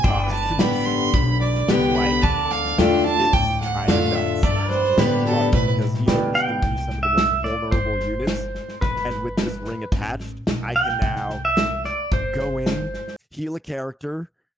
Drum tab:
HH |----p-------p---|----p-------p---|----p-------p---|----p-------p---|
SD |o-ooo-o-o-ooo-o-|o-ooo-ooo-o-o-o-|o-ooo-ooo-ooo-o-|ooo-o-o-o-o-o-oo|
BD |o-------o-------|o-------o-------|o-------o-------|o-------o-------|

HH |----p-------p---|----p-------p---|
SD |ooo-o-o-o-o-o-oo|ooo-o-o-o-o-o-oo|
BD |o-------o-------|o-------o-------|